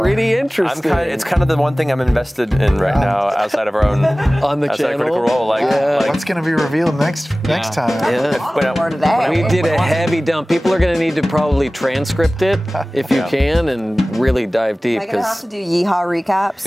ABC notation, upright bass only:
X:1
M:3/4
L:1/8
Q:"Swing" 1/4=138
K:Clyd
V:1 name="Upright bass" clef=bass
C, z3 E,2 | C,3 D, z C, | D, B,, z3 B,, | D, C, z4 |
[K:Eb] z6 | z6 | z6 | z6 |
z6 | z6 | z6 |]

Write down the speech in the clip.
pretty I'm interesting. kind it's kind of the one thing I'm invested in right now outside of our own on the outside channel. Critical Role. Like, Yeah. like What's going to be revealed next next time? Yeah. Lot of when I- lore. We did a I a want heavy dump. People are going to need to probably transcript it if you Yeah. can and really dive deep Am I gonna have to do yeehaw recaps?